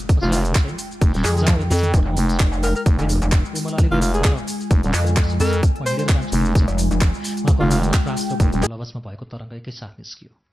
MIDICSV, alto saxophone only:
0, 0, Header, 1, 2, 480
1, 0, Start_track
1, 0, Key_signature, -4, "minor"
1, 0, Tempo, 461538
1, 1056, Time_signature, 4, 2, 24, 8
1, 9014, End_track
2, 0, Start_track
2, 0, Title_t, "Alto saxophone"
2, 0, Program_c, 0, 65
2, 228, Note_on_c, 0, 65, 90
2, 297, Note_off_c, 0, 65, 0
2, 336, Note_on_c, 0, 65, 86
2, 420, Note_off_c, 0, 65, 0
2, 1296, Note_on_c, 0, 68, 88
2, 1380, Note_off_c, 0, 68, 0
2, 1428, Note_on_c, 0, 68, 72
2, 1497, Note_off_c, 0, 68, 0
2, 2738, Note_on_c, 0, 70, 90
2, 2820, Note_off_c, 0, 70, 0
2, 2869, Note_on_c, 0, 70, 81
2, 2938, Note_off_c, 0, 70, 0
2, 4069, Note_on_c, 0, 65, 94
2, 4138, Note_off_c, 0, 65, 0
2, 4177, Note_on_c, 0, 65, 87
2, 4260, Note_off_c, 0, 65, 0
2, 4307, Note_on_c, 0, 68, 89
2, 4376, Note_off_c, 0, 68, 0
2, 4416, Note_on_c, 0, 68, 75
2, 4499, Note_off_c, 0, 68, 0
2, 5617, Note_on_c, 0, 70, 89
2, 5784, Note_off_c, 0, 70, 0
2, 6095, Note_on_c, 0, 72, 91
2, 6179, Note_off_c, 0, 72, 0
2, 6226, Note_on_c, 0, 72, 77
2, 6296, Note_off_c, 0, 72, 0
2, 7907, Note_on_c, 0, 65, 91
2, 7976, Note_off_c, 0, 65, 0
2, 8016, Note_on_c, 0, 65, 80
2, 8099, Note_off_c, 0, 65, 0
2, 8975, Note_on_c, 0, 68, 93
2, 9014, Note_off_c, 0, 68, 0
2, 9014, End_track
0, 0, End_of_file